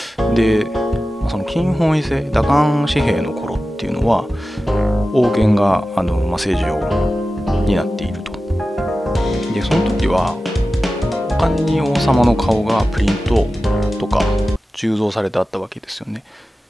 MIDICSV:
0, 0, Header, 1, 5, 480
1, 0, Start_track
1, 0, Tempo, 560748
1, 156, Time_signature, 4, 2, 24, 8
1, 12463, End_track
2, 0, Start_track
2, 0, Title_t, "FM electric piano"
2, 0, Program_c, 0, 5
2, 156, Note_on_c, 0, 58, 82
2, 159, Note_on_c, 0, 65, 72
2, 162, Note_on_c, 0, 68, 75
2, 166, Note_on_c, 0, 73, 96
2, 341, Control_c, 0, 64, 127
2, 500, Note_off_c, 0, 58, 0
2, 502, Note_off_c, 0, 65, 0
2, 503, Note_off_c, 0, 68, 0
2, 505, Note_off_c, 0, 73, 0
2, 637, Note_on_c, 0, 58, 77
2, 640, Note_on_c, 0, 65, 73
2, 643, Note_on_c, 0, 68, 73
2, 647, Note_on_c, 0, 73, 89
2, 1301, Note_off_c, 0, 58, 0
2, 1302, Note_off_c, 0, 65, 0
2, 1304, Note_off_c, 0, 68, 0
2, 1306, Note_off_c, 0, 73, 0
2, 2077, Note_on_c, 0, 58, 81
2, 2081, Note_on_c, 0, 63, 70
2, 2083, Note_on_c, 0, 68, 80
2, 2086, Control_c, 0, 64, 0
2, 2088, Note_on_c, 0, 73, 93
2, 2240, Control_c, 0, 64, 127
2, 2421, Note_off_c, 0, 58, 0
2, 2422, Note_off_c, 0, 63, 0
2, 2424, Note_off_c, 0, 68, 0
2, 2426, Note_off_c, 0, 73, 0
2, 2554, Note_on_c, 0, 58, 84
2, 2559, Note_on_c, 0, 63, 69
2, 2561, Note_on_c, 0, 68, 75
2, 2565, Note_on_c, 0, 70, 87
2, 3219, Note_off_c, 0, 58, 0
2, 3222, Note_off_c, 0, 63, 0
2, 3223, Note_off_c, 0, 68, 0
2, 3225, Note_off_c, 0, 70, 0
2, 3996, Note_on_c, 0, 56, 82
2, 3999, Note_on_c, 0, 63, 77
2, 4002, Note_on_c, 0, 67, 72
2, 4006, Note_on_c, 0, 72, 93
2, 4008, Control_c, 0, 64, 0
2, 4170, Control_c, 0, 64, 127
2, 4340, Note_off_c, 0, 56, 0
2, 4342, Note_off_c, 0, 63, 0
2, 4343, Note_off_c, 0, 67, 0
2, 4345, Note_off_c, 0, 72, 0
2, 4474, Note_on_c, 0, 56, 83
2, 4478, Note_on_c, 0, 63, 76
2, 4481, Note_on_c, 0, 67, 82
2, 4484, Note_on_c, 0, 72, 89
2, 5139, Note_off_c, 0, 56, 0
2, 5141, Note_off_c, 0, 63, 0
2, 5143, Note_off_c, 0, 67, 0
2, 5144, Note_off_c, 0, 72, 0
2, 5592, Note_on_c, 0, 80, 61
2, 5597, Note_on_c, 0, 75, 52
2, 5672, Note_off_c, 0, 80, 0
2, 5673, Note_on_c, 0, 77, 72
2, 5675, Note_off_c, 0, 75, 0
2, 5680, Note_on_c, 0, 72, 61
2, 5823, Note_off_c, 0, 77, 0
2, 5826, Note_off_c, 0, 72, 0
2, 5832, Note_on_c, 0, 75, 67
2, 5838, Note_on_c, 0, 70, 56
2, 5909, Note_on_c, 0, 56, 87
2, 5913, Note_on_c, 0, 63, 79
2, 5916, Note_on_c, 0, 65, 82
2, 5918, Note_on_c, 0, 72, 91
2, 5927, Control_c, 0, 64, 0
2, 6060, Note_off_c, 0, 75, 0
2, 6063, Note_off_c, 0, 70, 0
2, 6083, Control_c, 0, 64, 127
2, 6257, Note_off_c, 0, 56, 0
2, 6258, Note_off_c, 0, 63, 0
2, 6260, Note_off_c, 0, 65, 0
2, 6261, Note_off_c, 0, 72, 0
2, 6390, Note_on_c, 0, 55, 69
2, 6394, Note_on_c, 0, 63, 80
2, 6397, Note_on_c, 0, 65, 73
2, 6401, Note_on_c, 0, 67, 87
2, 6445, Note_on_c, 0, 56, 81
2, 6465, Note_off_c, 0, 55, 0
2, 7059, Note_off_c, 0, 63, 0
2, 7061, Note_off_c, 0, 65, 0
2, 7063, Note_off_c, 0, 67, 0
2, 7085, Note_off_c, 0, 56, 0
2, 7358, Note_on_c, 0, 80, 67
2, 7364, Note_on_c, 0, 75, 52
2, 7505, Note_off_c, 0, 80, 0
2, 7508, Note_off_c, 0, 75, 0
2, 7513, Note_on_c, 0, 77, 66
2, 7517, Note_on_c, 0, 72, 57
2, 7592, Note_off_c, 0, 77, 0
2, 7595, Note_off_c, 0, 72, 0
2, 7599, Note_on_c, 0, 75, 65
2, 7603, Note_on_c, 0, 70, 56
2, 7746, Note_off_c, 0, 75, 0
2, 7748, Note_off_c, 0, 70, 0
2, 7756, Note_on_c, 0, 72, 70
2, 7759, Note_on_c, 0, 67, 54
2, 7835, Note_on_c, 0, 56, 84
2, 7838, Note_on_c, 0, 61, 75
2, 7842, Note_on_c, 0, 65, 78
2, 7845, Note_on_c, 0, 70, 95
2, 7848, Control_c, 0, 64, 0
2, 7978, Control_c, 0, 64, 127
2, 7982, Note_off_c, 0, 72, 0
2, 7984, Note_off_c, 0, 67, 0
2, 8180, Note_off_c, 0, 56, 0
2, 8181, Note_off_c, 0, 61, 0
2, 8183, Note_off_c, 0, 65, 0
2, 8185, Note_off_c, 0, 70, 0
2, 8314, Note_on_c, 0, 56, 89
2, 8316, Note_on_c, 0, 61, 81
2, 8320, Note_on_c, 0, 65, 75
2, 8324, Note_on_c, 0, 70, 94
2, 8979, Note_off_c, 0, 56, 0
2, 8980, Note_off_c, 0, 61, 0
2, 8982, Note_off_c, 0, 65, 0
2, 8984, Note_off_c, 0, 70, 0
2, 9280, Note_on_c, 0, 73, 59
2, 9285, Note_on_c, 0, 68, 51
2, 9426, Note_off_c, 0, 73, 0
2, 9429, Note_off_c, 0, 68, 0
2, 9435, Note_on_c, 0, 75, 64
2, 9441, Note_on_c, 0, 70, 54
2, 9513, Note_off_c, 0, 75, 0
2, 9516, Note_off_c, 0, 70, 0
2, 9520, Note_on_c, 0, 77, 66
2, 9525, Note_on_c, 0, 72, 62
2, 9666, Note_off_c, 0, 77, 0
2, 9669, Note_off_c, 0, 72, 0
2, 9678, Note_on_c, 0, 80, 62
2, 9682, Note_on_c, 0, 75, 53
2, 9751, Note_on_c, 0, 56, 86
2, 9754, Note_on_c, 0, 61, 74
2, 9759, Note_on_c, 0, 63, 81
2, 9761, Note_on_c, 0, 70, 89
2, 9768, Control_c, 0, 64, 0
2, 9892, Control_c, 0, 64, 127
2, 9903, Note_off_c, 0, 80, 0
2, 9905, Note_off_c, 0, 75, 0
2, 10098, Note_off_c, 0, 56, 0
2, 10099, Note_off_c, 0, 61, 0
2, 10101, Note_off_c, 0, 63, 0
2, 10103, Note_off_c, 0, 70, 0
2, 10236, Note_on_c, 0, 55, 68
2, 10238, Note_on_c, 0, 61, 74
2, 10242, Note_on_c, 0, 63, 74
2, 10244, Note_on_c, 0, 65, 89
2, 10291, Note_on_c, 0, 56, 82
2, 10308, Note_off_c, 0, 55, 0
2, 10901, Note_off_c, 0, 61, 0
2, 10903, Note_off_c, 0, 63, 0
2, 10904, Note_off_c, 0, 65, 0
2, 10928, Note_off_c, 0, 56, 0
2, 11676, Note_on_c, 0, 56, 86
2, 11679, Note_on_c, 0, 63, 81
2, 11683, Note_on_c, 0, 67, 74
2, 11686, Note_on_c, 0, 72, 93
2, 11688, Control_c, 0, 64, 0
2, 11848, Control_c, 0, 64, 127
2, 12020, Note_off_c, 0, 56, 0
2, 12022, Note_off_c, 0, 63, 0
2, 12024, Note_off_c, 0, 67, 0
2, 12025, Note_off_c, 0, 72, 0
2, 12158, Note_on_c, 0, 56, 89
2, 12160, Note_on_c, 0, 63, 73
2, 12165, Note_on_c, 0, 67, 75
2, 12167, Note_on_c, 0, 72, 92
2, 12463, Note_off_c, 0, 56, 0
2, 12463, Note_off_c, 0, 63, 0
2, 12463, Note_off_c, 0, 67, 0
2, 12463, Note_off_c, 0, 72, 0
2, 12463, End_track
3, 0, Start_track
3, 0, Title_t, "Upright bass"
3, 0, Program_c, 1, 32
3, 158, Note_on_c, 1, 34, 106
3, 447, Note_off_c, 1, 34, 0
3, 793, Note_on_c, 1, 46, 97
3, 854, Note_off_c, 1, 46, 0
3, 1034, Note_on_c, 1, 34, 77
3, 1095, Note_off_c, 1, 34, 0
3, 1359, Note_on_c, 1, 37, 86
3, 1472, Note_off_c, 1, 37, 0
3, 1754, Note_on_c, 1, 37, 90
3, 1815, Note_off_c, 1, 37, 0
3, 1994, Note_on_c, 1, 37, 93
3, 2055, Note_off_c, 1, 37, 0
3, 2078, Note_on_c, 1, 39, 106
3, 2191, Note_off_c, 1, 39, 0
3, 2474, Note_on_c, 1, 39, 84
3, 2535, Note_off_c, 1, 39, 0
3, 2560, Note_on_c, 1, 39, 93
3, 2734, Note_off_c, 1, 39, 0
3, 3039, Note_on_c, 1, 51, 93
3, 3152, Note_off_c, 1, 51, 0
3, 3436, Note_on_c, 1, 51, 104
3, 3496, Note_off_c, 1, 51, 0
3, 3677, Note_on_c, 1, 39, 90
3, 3736, Note_off_c, 1, 39, 0
3, 3915, Note_on_c, 1, 31, 88
3, 3976, Note_off_c, 1, 31, 0
3, 3999, Note_on_c, 1, 32, 110
3, 4287, Note_off_c, 1, 32, 0
3, 4633, Note_on_c, 1, 44, 97
3, 4694, Note_off_c, 1, 44, 0
3, 4874, Note_on_c, 1, 34, 91
3, 4935, Note_off_c, 1, 34, 0
3, 5199, Note_on_c, 1, 36, 94
3, 5312, Note_off_c, 1, 36, 0
3, 5593, Note_on_c, 1, 36, 92
3, 5654, Note_off_c, 1, 36, 0
3, 5834, Note_on_c, 1, 31, 87
3, 5894, Note_off_c, 1, 31, 0
3, 5916, Note_on_c, 1, 29, 106
3, 6030, Note_off_c, 1, 29, 0
3, 6313, Note_on_c, 1, 29, 85
3, 6374, Note_off_c, 1, 29, 0
3, 6398, Note_on_c, 1, 29, 101
3, 6573, Note_off_c, 1, 29, 0
3, 6878, Note_on_c, 1, 41, 93
3, 6991, Note_off_c, 1, 41, 0
3, 7274, Note_on_c, 1, 41, 85
3, 7335, Note_off_c, 1, 41, 0
3, 7516, Note_on_c, 1, 29, 96
3, 7576, Note_off_c, 1, 29, 0
3, 7755, Note_on_c, 1, 32, 82
3, 7816, Note_off_c, 1, 32, 0
3, 7837, Note_on_c, 1, 34, 112
3, 8012, Note_off_c, 1, 34, 0
3, 8234, Note_on_c, 1, 34, 86
3, 8295, Note_off_c, 1, 34, 0
3, 8318, Note_on_c, 1, 32, 97
3, 8492, Note_off_c, 1, 32, 0
3, 8715, Note_on_c, 1, 34, 85
3, 8775, Note_off_c, 1, 34, 0
3, 9040, Note_on_c, 1, 34, 92
3, 9214, Note_off_c, 1, 34, 0
3, 9437, Note_on_c, 1, 46, 91
3, 9496, Note_off_c, 1, 46, 0
3, 9677, Note_on_c, 1, 37, 85
3, 9736, Note_off_c, 1, 37, 0
3, 9757, Note_on_c, 1, 39, 108
3, 9870, Note_off_c, 1, 39, 0
3, 9998, Note_on_c, 1, 37, 81
3, 10111, Note_off_c, 1, 37, 0
3, 10241, Note_on_c, 1, 37, 98
3, 10414, Note_off_c, 1, 37, 0
3, 10636, Note_on_c, 1, 41, 87
3, 10696, Note_off_c, 1, 41, 0
3, 10719, Note_on_c, 1, 39, 84
3, 10832, Note_off_c, 1, 39, 0
3, 10960, Note_on_c, 1, 51, 99
3, 11072, Note_off_c, 1, 51, 0
3, 11353, Note_on_c, 1, 39, 93
3, 11414, Note_off_c, 1, 39, 0
3, 11440, Note_on_c, 1, 29, 83
3, 11552, Note_off_c, 1, 29, 0
3, 11600, Note_on_c, 1, 31, 91
3, 11658, Note_off_c, 1, 31, 0
3, 11678, Note_on_c, 1, 32, 102
3, 11853, Note_off_c, 1, 32, 0
3, 12079, Note_on_c, 1, 32, 94
3, 12138, Note_off_c, 1, 32, 0
3, 12163, Note_on_c, 1, 31, 97
3, 12336, Note_off_c, 1, 31, 0
3, 12463, End_track
4, 0, Start_track
4, 0, Title_t, "Muted upright bass strokes"
4, 640, Note_on_c, 9, 29, 46
4, 726, Note_off_c, 9, 29, 0
4, 1274, Note_on_c, 9, 29, 48
4, 1359, Note_off_c, 9, 29, 0
4, 1599, Note_on_c, 9, 29, 43
4, 1685, Note_off_c, 9, 29, 0
4, 3280, Note_on_c, 9, 29, 48
4, 3365, Note_off_c, 9, 29, 0
4, 3520, Note_on_c, 9, 29, 45
4, 3606, Note_off_c, 9, 29, 0
4, 4479, Note_on_c, 9, 29, 47
4, 4564, Note_off_c, 9, 29, 0
4, 5113, Note_on_c, 9, 29, 44
4, 5199, Note_off_c, 9, 29, 0
4, 5439, Note_on_c, 9, 29, 45
4, 5524, Note_off_c, 9, 29, 0
4, 7120, Note_on_c, 9, 29, 44
4, 7205, Note_off_c, 9, 29, 0
4, 7360, Note_on_c, 9, 29, 46
4, 7446, Note_off_c, 9, 29, 0
4, 12463, End_track
5, 0, Start_track
5, 0, Title_t, "Drums"
5, 7835, Note_on_c, 9, 36, 104
5, 7835, Note_on_c, 9, 42, 68
5, 7835, Note_on_c, 9, 49, 88
5, 7920, Note_off_c, 9, 49, 0
5, 7921, Note_off_c, 9, 36, 0
5, 7921, Note_off_c, 9, 42, 0
5, 7991, Note_on_c, 9, 42, 55
5, 8074, Note_off_c, 9, 42, 0
5, 8074, Note_on_c, 9, 42, 65
5, 8159, Note_off_c, 9, 42, 0
5, 8230, Note_on_c, 9, 42, 48
5, 8313, Note_off_c, 9, 42, 0
5, 8313, Note_on_c, 9, 38, 111
5, 8313, Note_on_c, 9, 42, 76
5, 8399, Note_off_c, 9, 38, 0
5, 8399, Note_off_c, 9, 42, 0
5, 8471, Note_on_c, 9, 42, 52
5, 8555, Note_off_c, 9, 42, 0
5, 8555, Note_on_c, 9, 42, 73
5, 8557, Note_on_c, 9, 36, 90
5, 8641, Note_off_c, 9, 42, 0
5, 8643, Note_off_c, 9, 36, 0
5, 8713, Note_on_c, 9, 42, 54
5, 8794, Note_off_c, 9, 42, 0
5, 8794, Note_on_c, 9, 42, 67
5, 8879, Note_off_c, 9, 42, 0
5, 8951, Note_on_c, 9, 38, 70
5, 8953, Note_on_c, 9, 42, 47
5, 9035, Note_off_c, 9, 42, 0
5, 9035, Note_on_c, 9, 42, 74
5, 9036, Note_off_c, 9, 38, 0
5, 9038, Note_on_c, 9, 36, 82
5, 9121, Note_off_c, 9, 42, 0
5, 9124, Note_off_c, 9, 36, 0
5, 9190, Note_on_c, 9, 42, 55
5, 9191, Note_on_c, 9, 36, 86
5, 9275, Note_off_c, 9, 42, 0
5, 9275, Note_on_c, 9, 38, 103
5, 9275, Note_on_c, 9, 42, 76
5, 9277, Note_off_c, 9, 36, 0
5, 9360, Note_off_c, 9, 42, 0
5, 9361, Note_off_c, 9, 38, 0
5, 9431, Note_on_c, 9, 42, 47
5, 9516, Note_off_c, 9, 42, 0
5, 9516, Note_on_c, 9, 42, 67
5, 9602, Note_off_c, 9, 42, 0
5, 9670, Note_on_c, 9, 42, 46
5, 9755, Note_on_c, 9, 36, 102
5, 9756, Note_off_c, 9, 42, 0
5, 9756, Note_on_c, 9, 42, 65
5, 9841, Note_off_c, 9, 36, 0
5, 9841, Note_off_c, 9, 42, 0
5, 9911, Note_on_c, 9, 42, 54
5, 9994, Note_off_c, 9, 42, 0
5, 9994, Note_on_c, 9, 42, 64
5, 10080, Note_off_c, 9, 42, 0
5, 10151, Note_on_c, 9, 42, 45
5, 10233, Note_off_c, 9, 42, 0
5, 10233, Note_on_c, 9, 38, 111
5, 10233, Note_on_c, 9, 42, 75
5, 10318, Note_off_c, 9, 38, 0
5, 10318, Note_off_c, 9, 42, 0
5, 10389, Note_on_c, 9, 42, 53
5, 10474, Note_off_c, 9, 42, 0
5, 10474, Note_on_c, 9, 42, 68
5, 10477, Note_on_c, 9, 36, 94
5, 10559, Note_off_c, 9, 42, 0
5, 10562, Note_off_c, 9, 36, 0
5, 10631, Note_on_c, 9, 42, 54
5, 10711, Note_off_c, 9, 42, 0
5, 10711, Note_on_c, 9, 42, 72
5, 10796, Note_off_c, 9, 42, 0
5, 10868, Note_on_c, 9, 38, 68
5, 10870, Note_on_c, 9, 42, 48
5, 10953, Note_off_c, 9, 38, 0
5, 10955, Note_off_c, 9, 42, 0
5, 10955, Note_on_c, 9, 42, 68
5, 10958, Note_on_c, 9, 36, 86
5, 11040, Note_off_c, 9, 42, 0
5, 11044, Note_off_c, 9, 36, 0
5, 11108, Note_on_c, 9, 42, 52
5, 11111, Note_on_c, 9, 36, 82
5, 11194, Note_off_c, 9, 42, 0
5, 11195, Note_on_c, 9, 38, 108
5, 11195, Note_on_c, 9, 42, 73
5, 11197, Note_off_c, 9, 36, 0
5, 11281, Note_off_c, 9, 38, 0
5, 11281, Note_off_c, 9, 42, 0
5, 11350, Note_on_c, 9, 42, 51
5, 11352, Note_on_c, 9, 36, 92
5, 11436, Note_off_c, 9, 42, 0
5, 11438, Note_off_c, 9, 36, 0
5, 11438, Note_on_c, 9, 42, 62
5, 11439, Note_on_c, 9, 36, 81
5, 11523, Note_off_c, 9, 42, 0
5, 11524, Note_off_c, 9, 36, 0
5, 11591, Note_on_c, 9, 42, 46
5, 11677, Note_off_c, 9, 42, 0
5, 11677, Note_on_c, 9, 36, 103
5, 11678, Note_on_c, 9, 42, 76
5, 11763, Note_off_c, 9, 36, 0
5, 11764, Note_off_c, 9, 42, 0
5, 11834, Note_on_c, 9, 42, 58
5, 11918, Note_off_c, 9, 42, 0
5, 11918, Note_on_c, 9, 42, 66
5, 12004, Note_off_c, 9, 42, 0
5, 12075, Note_on_c, 9, 42, 46
5, 12157, Note_off_c, 9, 42, 0
5, 12157, Note_on_c, 9, 38, 105
5, 12157, Note_on_c, 9, 42, 75
5, 12242, Note_off_c, 9, 38, 0
5, 12243, Note_off_c, 9, 42, 0
5, 12313, Note_on_c, 9, 42, 54
5, 12397, Note_off_c, 9, 42, 0
5, 12397, Note_on_c, 9, 42, 68
5, 12399, Note_on_c, 9, 36, 91
5, 12463, Note_off_c, 9, 36, 0
5, 12463, Note_off_c, 9, 42, 0
5, 12463, End_track
0, 0, End_of_file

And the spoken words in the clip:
で、まあ、その金本位制打艦紙幣の頃っていうのは王権があの、まあ、政治を担っていると。でその時はお金に王様の顔がプリントとか鋳造されてあったわけですよね。